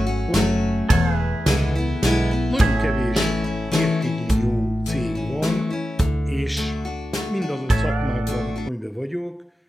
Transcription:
Already playing: G#1 F#2 A4 C#5 F#5
0.07 C#4 F#4
0.33 F#1 F#3 A3 C#4 F#4, snare, ride
0.89 E1 E2 A4 C#5 F#5, kick, ride
1.09 G#4
1.15 B4 E5
1.46 C#2 D3 G#3 B3 E4, snare, ride
1.75 B3 E4
2.03 B1 D3 G#3 B3 E4, snare, ride
2.31 B3 E4
2.59 A1 A2 G#4 C#5, kick, ride
2.63 E5
2.81 A4
3.16 E3 A3 C#4 E4, snare, ride
3.44 C#4 E4
3.72 E3 A3 C#4 E4, snare, ride
4.02 C#4 E4
4.29 A1 A2, kick, closed hi-hat
4.86 E3 A3 C#4 E4, closed hi-hat
5.15 C#4 E4
5.42 E3 A3 C#4 E4, snare, closed hi-hat
5.70 C#4 E4
5.99 D2 D3, kick, closed hi-hat
6.56 D3 A3 D4 F#4, closed hi-hat
6.85 D4 F#4
7.13 D3 A3 D4 F#4, snare, closed hi-hat
7.42 D4 F#4
7.70 A1 A2 A4 C#5 E5, kick, closed hi-hat
7.91 D5
7.98 F#5
8.27 D3 A3 D4 F#4, closed hi-hat
8.56 D4 F#4

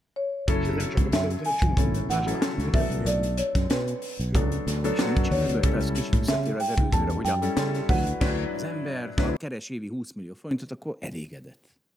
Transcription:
0.16 C#5
0.48 F#1 F#3 C#4 E4 A4, kick, closed hi-hat
0.65 closed hi-hat
0.80 closed hi-hat
0.97 C#2, kick, closed hi-hat
1.12 F#2 E5, snare, closed hi-hat
1.30 closed hi-hat
1.45 G#5, open hi-hat
1.62 F#1, kick, closed hi-hat
1.77 G#1 F#3 C#4 E4 A4, kick, closed hi-hat
1.94 closed hi-hat
2.09 A1 F#5, snare, closed hi-hat
2.26 F#3 C#4 E4 A4, closed hi-hat
2.41 F#3 C#4 E4 A4, snare, closed hi-hat
2.58 C#2, snare, closed hi-hat
2.73 B1 F#3 B3 D4 A4 E5, kick, open hi-hat
2.90 C2, closed hi-hat
3.05 B1 D5, closed hi-hat
3.23 closed hi-hat
3.37 C#5, closed hi-hat
3.55 F#2, kick, snare, closed hi-hat
3.70 B2 B4, snare, closed hi-hat
3.88 closed hi-hat
4.02 open hi-hat
4.19 B1, closed hi-hat
4.34 C#2 F#3 B3 D4 A4, kick, closed hi-hat
4.52 closed hi-hat
4.67 D2, snare, closed hi-hat
4.84 F#3 B3 D4 A4, closed hi-hat
4.99 F#3 B3 D4 F#4, snare, closed hi-hat
5.17 F#2, kick, closed hi-hat
5.31 D#2 C#5, open hi-hat
5.49 D2, closed hi-hat
5.63 C#2 G3 C#4 E4 A4, kick, closed hi-hat
5.80 closed hi-hat
5.95 closed hi-hat
6.13 A2, kick, closed hi-hat
6.28 C#3 E5, snare, closed hi-hat
6.45 closed hi-hat
6.60 G5, open hi-hat
6.78 C#2, kick, closed hi-hat
6.92 E2 G3 C#4 E4 A4 A5, kick, closed hi-hat
7.10 closed hi-hat
7.25 F#2 G5, closed hi-hat
7.42 G3 C#4 E4 A4, closed hi-hat
7.56 C#3 G3 C#4 E4 A4, snare, closed hi-hat
7.74 snare, closed hi-hat
7.89 D2 F#3 D4 E4 B4 F#5, kick, open hi-hat
8.07 closed hi-hat
8.21 D2 F#3 D4 E4 B4, kick, snare, crash
9.18 D2 F#3 D4 E4 B4, kick, snare

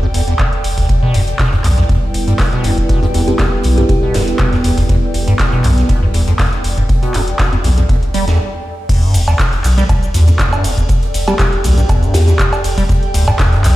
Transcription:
Already playing: A4 D5 G5
0.03 F2
0.14 E1 E2, open hi-hat
0.28 E2, closed hi-hat
0.39 E2, kick, clap, closed hi-hat
0.53 closed hi-hat
0.64 E1, open hi-hat
0.78 D2, kick, open hi-hat
0.89 G3 B3 E4 B4, kick, closed hi-hat
1.03 B2
1.14 E1 E2, closed hi-hat, open hi-hat
1.27 closed hi-hat
1.39 B2, kick, snare, clap, closed hi-hat
1.53 E1 F2, closed hi-hat
1.64 B1 E2, clap, closed hi-hat, open hi-hat
1.78 F2, snare, closed hi-hat
1.89 E2, kick, closed hi-hat
2.14 E1, closed hi-hat, open hi-hat
2.28 G2, closed hi-hat
2.38 kick, snare, clap, closed hi-hat, open hi-hat
2.53 B2, closed hi-hat
2.64 E1 E2, closed hi-hat, open hi-hat
2.78 kick, closed hi-hat
2.89 B2, kick, closed hi-hat
3.03 F2, closed hi-hat
3.14 E1 E2, closed hi-hat, open hi-hat
3.28 F2 G4, closed hi-hat
3.39 E2, kick, snare, clap, closed hi-hat
3.53 E1
3.63 B1, closed hi-hat, open hi-hat
3.78 G2 G4, closed hi-hat
3.89 G4, kick, closed hi-hat
4.03 B2
4.14 E1 E2, snare, closed hi-hat, open hi-hat
4.28 closed hi-hat
4.39 B2, kick, clap, closed hi-hat
4.53 F2, snare, closed hi-hat
4.64 E1 E2, closed hi-hat, open hi-hat
4.78 F2, kick, open hi-hat
4.89 E2, kick, closed hi-hat
5.14 E1, closed hi-hat, open hi-hat
5.28 G2, closed hi-hat
5.39 kick, snare, clap, closed hi-hat
5.52 E1 B2, closed hi-hat
5.64 B1 E2, clap, closed hi-hat, open hi-hat
5.78 snare, closed hi-hat
5.89 B2, kick, closed hi-hat
6.03 F2
6.14 E1 E2, closed hi-hat, open hi-hat
6.27 F2, closed hi-hat
6.39 E2, kick, snare, clap, closed hi-hat, open hi-hat
6.53 closed hi-hat
6.64 E1, closed hi-hat, open hi-hat
6.78 G2, kick, closed hi-hat
6.89 kick, closed hi-hat
7.03 B2, closed hi-hat
7.14 E1 E2, clap, closed hi-hat, open hi-hat
7.28 closed hi-hat
7.39 B2, kick, snare, clap, closed hi-hat
7.53 E1 F2, closed hi-hat
7.64 B1 E2, snare, closed hi-hat, open hi-hat
7.78 F2, closed hi-hat
7.89 E2, kick, closed hi-hat
8.03 closed hi-hat
8.14 E1 G3, closed hi-hat, open hi-hat
8.28 E2, snare, closed hi-hat
8.89 E2 A4, kick, closed hi-hat, crash, shaker
8.99 G2 D5, closed hi-hat
9.14 E1 E2, closed hi-hat, open hi-hat, ride, shaker
9.28 E2, closed hi-hat, cowbell, shaker
9.39 kick, snare, clap, closed hi-hat, shaker
9.53 E1, closed hi-hat
9.64 B1, clap, closed hi-hat, open hi-hat, ride, shaker
9.78 G3, snare, closed hi-hat, shaker
9.89 E2, kick, closed hi-hat, cowbell, shaker
10.03 closed hi-hat, shaker
10.14 D2 E2, closed hi-hat, open hi-hat, ride, shaker
10.28 G2, closed hi-hat, shaker
10.33 G5
10.39 E2, kick, snare, clap, closed hi-hat, shaker
10.53 G2, closed hi-hat, cowbell, shaker
10.64 E1 E2, closed hi-hat, open hi-hat, ride, shaker
10.78 E2, kick, closed hi-hat, shaker
10.89 kick, closed hi-hat, shaker
11.02 closed hi-hat
11.14 E1, closed hi-hat, open hi-hat, ride, shaker
11.28 G3 G4, closed hi-hat, cowbell, shaker
11.39 E2, kick, snare, clap, closed hi-hat, shaker
11.53 E1, closed hi-hat
11.64 B1 D2, closed hi-hat, open hi-hat, ride, shaker
11.78 G2, closed hi-hat, shaker
11.89 E2, kick, closed hi-hat, cowbell, shaker
12.03 G2, closed hi-hat, shaker
12.14 E2 G4, snare, closed hi-hat, open hi-hat, ride, shaker
12.28 E2 G4, closed hi-hat, shaker
12.39 kick, clap, closed hi-hat, shaker
12.52 snare, closed hi-hat, cowbell, shaker
12.64 E1, closed hi-hat, open hi-hat, ride, shaker
12.78 G3, kick, open hi-hat, shaker
12.89 E2, kick, closed hi-hat, shaker
13.03 closed hi-hat
13.14 E1 D2, closed hi-hat, open hi-hat, ride, shaker
13.28 G2, closed hi-hat, cowbell, shaker
13.39 E2, kick, snare, clap, closed hi-hat, shaker
13.53 E1 G2, closed hi-hat
13.64 B1 E2, clap, closed hi-hat, open hi-hat, ride, shaker

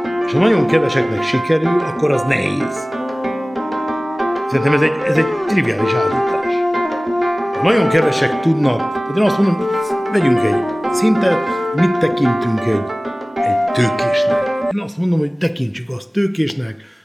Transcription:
Already playing: G3 C4 D4 F4 G4 A4 C5
0.04 F3, djembe bass
0.21 D5
0.36 F4, djembe tone
0.53 djembe slap
0.69 C4, djembe bass
0.85 F4, djembe slap
1.00 F5, djembe tone
1.17 F4, djembe slap
1.33 C5, djembe slap, djembe bass
1.48 djembe slap
1.64 F4 G4, djembe tone
1.80 G4, djembe slap
1.96 djembe bass
2.13 F4 F5
2.28 djembe tone
2.45 D5, djembe slap
2.60 C3, djembe bass
2.76 A4
2.92 C4 D4, djembe tone
3.09 djembe slap
3.24 G3, djembe bass
3.41 djembe slap
3.56 C4 D#4, djembe tone
3.72 C4, djembe slap
3.88 G4, djembe slap, djembe bass
4.04 djembe slap
4.19 C4 F4 G4, djembe tone
4.35 C4 G4, djembe slap
4.52 A4, djembe bass
4.67 C4 D4, djembe slap
4.84 A#4, djembe slap, djembe tone
4.99 A4 C5, djembe slap
5.15 F3 A4, djembe bass
5.31 D5
5.47 G4, djembe tone
5.65 djembe slap
5.78 C4 A4, djembe bass
5.97 djembe slap
6.11 F4 G4, djembe tone
6.26 F4, djembe slap
6.43 F4 C5, djembe slap, djembe bass
6.60 djembe slap
6.74 F4 C5, djembe tone
6.85 D#4
6.90 F4, djembe slap
7.05 F4, djembe bass
7.21 F4 G4, djembe slap
7.38 G4, djembe slap, djembe tone
7.53 D5, djembe slap
7.69 C3 A4, djembe bass
7.85 A4
8.01 D4 G4, djembe tone
8.17 djembe slap
8.32 G3, djembe bass
8.49 djembe slap
8.63 C4, djembe tone
8.79 C4, djembe slap
8.95 G4, djembe slap, djembe bass
9.12 djembe slap
9.26 C4 G4, djembe tone
9.43 C4, djembe slap
9.58 A4, djembe bass
9.74 C4 D4, djembe slap
9.89 G4, djembe slap, djembe tone
10.06 A4, djembe slap
10.21 F3 F4, djembe bass
10.37 D5
10.52 G4, djembe tone
10.63 D#4
10.69 djembe slap
10.84 C4 F4, djembe slap, djembe bass
11.00 djembe slap
11.15 F4 G4, djembe tone
11.31 F4, djembe slap
11.46 A4 C5, djembe bass
11.64 djembe slap
11.78 F4 C5, djembe slap, djembe tone
11.94 F4, djembe slap
12.10 djembe slap, djembe bass
12.25 F4 G4
12.42 djembe tone
12.57 D5, djembe slap
12.72 C3, djembe bass
12.89 A4
13.05 D4, djembe tone
13.21 djembe slap
13.36 G3 F5, djembe bass
13.52 djembe slap
13.68 C4 D#5, djembe tone
13.83 C4, djembe slap
13.99 G4 D5, djembe slap, djembe bass
14.15 djembe slap
14.30 C4 G4, djembe tone
14.42 C5
14.46 C4, djembe slap
14.61 D5, djembe bass

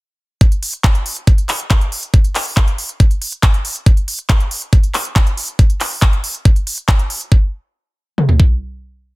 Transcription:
0.41 kick, closed hi-hat
0.52 closed hi-hat
0.63 open hi-hat
0.73 closed hi-hat
0.84 kick, clap, closed hi-hat
0.95 closed hi-hat
1.06 open hi-hat
1.17 closed hi-hat
1.27 kick, closed hi-hat
1.38 closed hi-hat
1.49 clap, open hi-hat
1.60 closed hi-hat
1.70 kick, clap, closed hi-hat
1.81 closed hi-hat
1.92 open hi-hat
2.03 closed hi-hat
2.14 kick, closed hi-hat
2.24 closed hi-hat
2.35 clap, open hi-hat
2.46 open hi-hat
2.57 kick, clap
2.68 closed hi-hat
2.78 open hi-hat
2.89 closed hi-hat
3.00 kick, closed hi-hat
3.11 closed hi-hat
3.22 open hi-hat
3.32 closed hi-hat
3.43 kick, clap, closed hi-hat
3.54 closed hi-hat
3.65 open hi-hat
3.76 closed hi-hat
3.86 kick, closed hi-hat
3.97 closed hi-hat
4.08 open hi-hat
4.19 closed hi-hat
4.29 kick, clap, closed hi-hat
4.40 closed hi-hat
4.51 open hi-hat
4.62 closed hi-hat
4.73 kick, closed hi-hat
4.83 closed hi-hat
4.94 clap, open hi-hat
5.05 closed hi-hat
5.16 kick, clap, closed hi-hat
5.27 closed hi-hat
5.37 open hi-hat
5.48 closed hi-hat
5.59 kick, closed hi-hat
5.70 closed hi-hat
5.81 clap, open hi-hat
5.91 open hi-hat
6.02 kick, clap
6.13 closed hi-hat
6.24 open hi-hat
6.35 closed hi-hat
6.45 kick, closed hi-hat
6.56 closed hi-hat
6.67 open hi-hat
6.78 closed hi-hat
6.88 kick, clap, closed hi-hat
6.99 closed hi-hat
7.10 open hi-hat
7.21 closed hi-hat
7.32 kick
8.18 mid tom
8.29 floor tom
8.40 kick

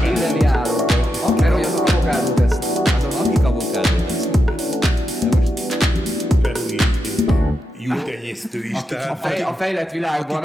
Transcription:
Already playing: E3 A3 C#4 D4 F#4
0.05 closed hi-hat, tambourine, low conga
0.16 open hi-hat, high conga
0.30 closed hi-hat, tambourine
0.41 kick, closed hi-hat
0.55 cross-stick
0.65 E3 A3 C#4 D4 F#4, open hi-hat
0.79 E3 A3 C#4 D4 F#4, closed hi-hat, tambourine
0.89 E3 G3 B3 D4 F#4, kick, clap, closed hi-hat
1.04 closed hi-hat, tambourine
1.14 open hi-hat
1.28 closed hi-hat, tambourine, high conga
1.38 E3 G3 B3 D4 F#4, kick, closed hi-hat
1.53 tambourine
1.64 open hi-hat
1.76 E3 G3 B3 D4 F#4, closed hi-hat, tambourine
1.88 kick, clap, closed hi-hat
2.02 closed hi-hat, tambourine, low conga
2.13 open hi-hat, high conga
2.27 closed hi-hat, tambourine
2.37 kick, closed hi-hat
2.52 cross-stick, tambourine
2.61 E3 G3 B3 D4 F#4, open hi-hat
2.75 E3 G3 B3 D4 F#4, closed hi-hat, tambourine
2.87 kick, clap, closed hi-hat
3.01 closed hi-hat
3.11 open hi-hat
3.25 closed hi-hat, tambourine, high conga
3.36 C#4 D4, kick, closed hi-hat, tambourine
3.49 tambourine
3.60 open hi-hat
3.73 E3 A3 C#4 D4 F#4, closed hi-hat, tambourine
3.85 kick, clap, closed hi-hat
3.98 closed hi-hat, tambourine, low conga
4.09 open hi-hat, high conga
4.23 closed hi-hat, tambourine
4.34 kick, closed hi-hat, tambourine
4.48 cross-stick
4.58 E3 A3 C#4 D4 F#4, open hi-hat
4.72 E3 A3 C#4 D4 F#4, closed hi-hat, tambourine
4.83 E3 G3 B3, kick, clap, closed hi-hat
4.97 closed hi-hat
5.08 open hi-hat
5.22 closed hi-hat, tambourine, high conga
5.32 E3, kick, closed hi-hat
5.46 closed hi-hat, tambourine
5.57 open hi-hat
5.70 E3 G3 B3 D4 F#4, clap, closed hi-hat, tambourine
5.82 kick, clap, closed hi-hat
5.95 closed hi-hat, tambourine, low conga
6.06 open hi-hat, high conga
6.20 closed hi-hat, tambourine
6.31 kick, closed hi-hat
6.45 cross-stick, closed hi-hat
6.55 E3 G3 B3 D4 F#4, cross-stick, open hi-hat
6.69 E3 G3 B3 D4 F#4, closed hi-hat, tambourine
6.80 kick, clap, closed hi-hat
6.94 closed hi-hat
7.04 E3 G3 B3 D4 F#4, open hi-hat
7.18 closed hi-hat, tambourine, high conga
7.28 D2 E3 A3 C#4 D4 F#4, kick

